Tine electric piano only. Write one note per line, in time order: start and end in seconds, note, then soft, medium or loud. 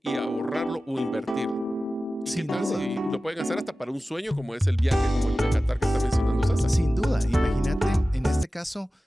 0.06 0.50 B3 medium
0.06 0.50 D4 medium
0.06 0.50 E4 medium
0.06 0.50 G4 medium
0.54 0.71 B3 medium
0.54 0.71 D4 medium
0.54 0.71 E4 medium
0.54 0.71 G4 medium
0.97 1.18 B3 medium
0.97 1.18 D4 medium
0.97 1.18 E4 medium
0.97 1.18 G4 medium
1.27 2.41 A3 medium
1.27 2.41 C4 medium
1.27 2.41 E4 medium
1.27 2.41 G4 medium
2.49 2.93 G3 medium
2.49 2.93 D4 medium
2.49 2.93 E4 medium
2.49 2.93 F#4 medium
2.96 3.13 G3 medium
2.96 3.14 D4 medium
2.96 3.14 E4 medium
2.96 3.14 F#4 medium
3.39 3.60 A3 medium
3.39 3.60 C4 medium
3.39 3.60 D4 medium
3.39 3.60 F#4 medium
4.91 5.35 B3 medium
4.91 5.35 D4 medium
4.91 5.35 E4 medium
4.91 5.35 G4 loud
5.39 5.56 B3 medium
5.39 5.56 D4 medium
5.39 5.56 E4 medium
5.39 5.56 G4 medium
5.82 6.03 B3 medium
5.82 6.03 D4 medium
5.82 6.03 E4 medium
5.82 6.03 G4 medium
6.12 7.25 A3 loud
6.12 7.26 C4 medium
6.12 7.26 E4 medium
6.12 7.26 G4 loud
7.33 7.77 G3 medium
7.33 7.77 D4 medium
7.33 7.77 E4 medium
7.33 7.78 F#4 loud
7.81 7.98 G3 medium
7.81 7.98 D4 medium
7.81 7.98 E4 medium
7.81 7.99 F#4 medium
8.24 8.43 A3 medium
8.24 8.43 C4 medium
8.24 8.43 D4 medium
8.24 8.43 F#4 medium